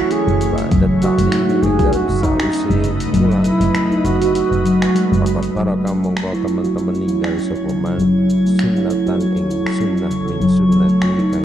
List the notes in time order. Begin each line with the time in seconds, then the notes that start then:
Already playing: E3 A3 C#4 F#4 C#5
0.11 C#4 G#4, open hi-hat, shaker
0.27 F#1, shaker
0.41 C#3, open hi-hat, shaker
0.58 open hi-hat, shaker
0.71 F#1 F#3 A3, kick, open hi-hat, shaker
1.02 F#4, open hi-hat, shaker
1.16 F#1 A3 D#5, open hi-hat, shaker
1.32 finger snap, open hi-hat, shaker
1.49 D#4, shaker
1.62 F#1 G#4 B4, shaker
1.79 F#4, kick, open hi-hat, shaker
1.93 F#4, open hi-hat, shaker
2.09 F#1, shaker
2.23 D#4, kick, open hi-hat, shaker
2.40 finger snap, open hi-hat, shaker
2.53 C#4, open hi-hat, shaker
2.70 F#1, shaker
2.84 C#3, open hi-hat, shaker
3.00 open hi-hat, shaker
3.13 F#1 F#3, open hi-hat, shaker
3.31 shaker
3.44 E4, open hi-hat, shaker
3.60 F#1 A3, open hi-hat, shaker
3.75 finger snap, open hi-hat, shaker
3.91 D#4, shaker
4.04 F#1 F#4, open hi-hat, shaker
4.21 F#4, open hi-hat, shaker
4.34 F#4, open hi-hat, shaker
4.51 F#1, shaker
4.65 F#3, open hi-hat, shaker
4.82 finger snap, open hi-hat, shaker
4.95 G#3, open hi-hat, shaker
5.12 F#1, shaker
5.26 F#4, open hi-hat, shaker
5.43 open hi-hat, shaker
5.56 F#1 F#3 C#5, shaker
5.87 C#4, shaker
6.03 A3, shaker
6.17 finger snap, shaker
6.33 E4, shaker
6.48 shaker
6.63 F#4, shaker
6.74 A4
6.78 shaker
6.91 E4, shaker
7.08 E4, shaker
7.24 finger snap, shaker
7.38 C#4, shaker
7.55 shaker
7.68 C#3, shaker
7.75 C#5
7.86 shaker
7.98 F#1 F#3, shaker
8.30 shaker
8.45 A3, shaker
8.59 finger snap, shaker
8.76 E4, shaker
8.90 shaker
9.06 F#4, shaker
9.20 shaker
9.37 shaker
9.50 E4, shaker
9.67 finger snap, shaker
9.80 C#4, shaker
9.97 shaker
10.10 C#3, shaker
10.28 shaker
10.40 F#1 F#3, shaker
10.67 B3
10.72 shaker
10.76 D#5
10.88 A3, shaker
11.02 finger snap, shaker
11.18 D#4, shaker
11.32 shaker